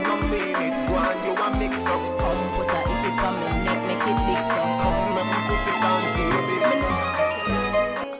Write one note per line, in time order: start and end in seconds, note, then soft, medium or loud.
0.00 0.56 D4 soft
0.00 0.26 E4 medium
0.00 0.56 D5 soft
0.00 0.22 E5 medium
0.22 0.55 D4 soft
0.22 0.30 D5 soft
0.51 0.77 C4 soft
0.51 1.08 C4 soft
0.51 1.11 C5 soft
0.51 1.53 E5 soft
0.75 0.87 D4 soft
0.85 0.96 C4 soft
0.95 1.06 A#3 soft
1.05 1.13 C4 soft
1.12 1.21 E4 soft
1.12 1.20 E5 soft
1.41 1.72 C4 soft
1.41 1.71 G5 soft
1.71 2.24 F2 soft
1.71 2.05 A4 soft
1.71 2.29 A5 medium
2.03 2.33 C5 soft
2.30 2.82 F2 soft
2.30 2.62 A4 soft
2.30 2.85 C5 soft
2.30 2.73 A5 medium
2.60 2.89 C5 soft
2.74 2.87 C6 medium
2.86 3.39 A#2 soft
2.86 2.97 D5 soft
2.86 3.21 F5 soft
2.86 3.44 A#5 medium
3.17 4.58 A#4 soft
3.17 3.48 D5 soft
3.44 3.96 A#2 soft
3.44 3.77 F5 soft
3.44 3.52 G5 medium
3.75 4.04 D5 soft
3.75 3.89 A5 soft
3.90 4.03 C6 soft
4.03 4.54 A#2 soft
4.03 4.35 G5 soft
4.03 4.50 A#5 medium
4.34 4.63 E5 soft
4.48 4.61 C6 medium
4.61 5.12 A#2 soft
4.61 4.89 C5 medium
4.61 4.91 G5 soft
4.61 5.18 A#5 medium
4.90 4.99 D5 soft
4.90 5.18 E5 soft
5.17 5.69 A2 medium
5.17 6.34 E5 medium
5.17 5.49 A5 soft
5.17 5.75 C6 medium
5.47 5.78 F5 soft
5.74 6.25 A2 medium
5.74 5.89 A5 medium
5.74 6.06 A5 soft
5.90 5.95 A#5 medium
6.01 6.33 F5 soft
6.01 6.07 C6 medium
6.15 6.31 D6 medium
6.30 6.77 C3 medium
6.30 6.61 D#5 medium
6.30 6.91 C6 medium
6.61 6.74 D#5 soft
6.61 8.00 D#5 medium
6.89 7.34 F2 medium
6.89 7.05 D6 medium
7.04 7.17 D#6 medium
7.18 7.31 D#5 medium
7.18 7.32 D6 medium
7.30 7.46 F6 medium
7.45 7.91 G2 medium
7.45 7.72 D#6 medium
7.73 7.87 D#5 medium
7.73 7.81 C6 medium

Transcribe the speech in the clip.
no mean it, go on, you a mix up. Come put a icky on me neck, make it big so. Come make me put it on, baby. Me know make you love me.